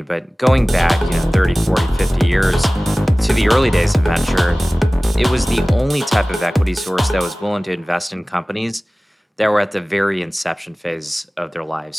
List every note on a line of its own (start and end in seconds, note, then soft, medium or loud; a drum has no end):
0.47 kick loud
0.47 closed hi-hat medium
0.58 0.65 E1 medium
0.58 closed hi-hat soft
0.69 0.76 E1 loud
0.69 cross-stick soft
0.69 open hi-hat loud
0.79 0.87 E1 medium
0.79 clap soft
0.79 closed hi-hat medium
0.90 kick loud
0.90 clap loud
0.90 closed hi-hat medium
1.01 1.09 E1 medium
1.01 cross-stick medium
1.01 closed hi-hat soft
1.12 1.20 E1 loud
1.12 open hi-hat medium
1.23 1.31 E1 medium
1.23 closed hi-hat medium
1.34 kick loud
1.34 closed hi-hat medium
1.45 1.52 F1 medium
1.45 cross-stick soft
1.45 closed hi-hat soft
1.56 1.63 A1 loud
1.56 open hi-hat loud
1.66 1.74 A1 medium
1.66 closed hi-hat medium
1.77 kick loud
1.77 cross-stick medium
1.77 clap loud
1.77 closed hi-hat medium
1.88 1.96 F1 medium
1.88 closed hi-hat soft
1.99 2.07 F1 loud
1.99 open hi-hat medium
2.10 2.18 F1 medium
2.10 closed hi-hat medium
2.21 kick loud
2.21 cross-stick soft
2.21 closed hi-hat medium
2.32 2.39 E1 medium
2.32 closed hi-hat soft
2.42 2.50 E1 loud
2.42 open hi-hat loud
2.53 2.61 E1 medium
2.53 cross-stick medium
2.53 clap soft
2.53 closed hi-hat medium
2.64 kick loud
2.64 clap loud
2.64 closed hi-hat medium
2.75 2.83 G#1 medium
2.75 closed hi-hat soft
2.86 2.94 G#1 loud
2.86 open hi-hat loud
2.97 3.05 G#1 medium
2.97 cross-stick soft
2.97 closed hi-hat medium
3.08 kick loud
3.08 closed hi-hat medium
3.19 3.26 A1 medium
3.19 closed hi-hat soft
3.29 3.37 A1 loud
3.29 cross-stick medium
3.29 open hi-hat loud
3.40 3.48 A1 medium
3.40 closed hi-hat medium
3.51 kick loud
3.51 clap loud
3.51 closed hi-hat medium
3.62 3.70 G#1 medium
3.62 closed hi-hat soft
3.73 3.81 G#1 loud
3.73 cross-stick soft
3.73 open hi-hat loud
3.84 3.92 G#1 medium
3.84 closed hi-hat medium
3.95 kick loud
3.95 closed hi-hat medium
4.06 4.13 E1 medium
4.06 cross-stick medium
4.06 closed hi-hat soft
4.16 4.24 E1 loud
4.16 open hi-hat loud
4.27 4.35 E1 medium
4.27 clap soft
4.27 closed hi-hat medium
4.38 kick loud
4.38 clap loud
4.38 closed hi-hat medium
4.49 4.57 E1 medium
4.49 cross-stick soft
4.49 closed hi-hat soft
4.60 4.68 E1 loud
4.60 open hi-hat loud
4.71 4.79 E1 medium
4.71 closed hi-hat medium
4.82 kick loud
4.82 cross-stick medium
4.82 closed hi-hat medium
4.92 5.00 F1 medium
4.92 closed hi-hat soft
5.03 5.11 A1 loud
5.03 open hi-hat loud
5.14 5.22 A1 medium
5.14 closed hi-hat medium
5.25 kick loud
5.25 cross-stick soft
5.25 clap loud
5.25 closed hi-hat medium
5.36 5.44 F1 medium
5.36 closed hi-hat soft
5.47 5.55 F1 loud
5.47 open hi-hat loud
5.58 5.65 F1 medium
5.58 cross-stick medium
5.58 closed hi-hat medium
5.69 kick loud
5.69 closed hi-hat medium
5.79 closed hi-hat soft
5.90 open hi-hat loud
6.01 cross-stick soft
6.01 clap soft
6.01 closed hi-hat soft
6.12 kick loud
6.12 clap loud
6.12 closed hi-hat medium
6.23 closed hi-hat soft
6.34 cross-stick medium
6.34 open hi-hat loud
6.45 closed hi-hat medium
6.56 kick loud
6.56 closed hi-hat medium
6.66 closed hi-hat soft
6.77 cross-stick soft
6.77 open hi-hat loud
6.88 closed hi-hat medium
6.99 kick loud
6.99 clap loud
6.99 closed hi-hat medium
7.10 cross-stick medium
7.10 closed hi-hat soft
7.21 open hi-hat loud
7.32 closed hi-hat medium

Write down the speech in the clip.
But going back, you know, 30, 40, 50 years to the early days of venture, it was the only type of equity source that was willing to invest in companies that were at the very inception phase of their lives.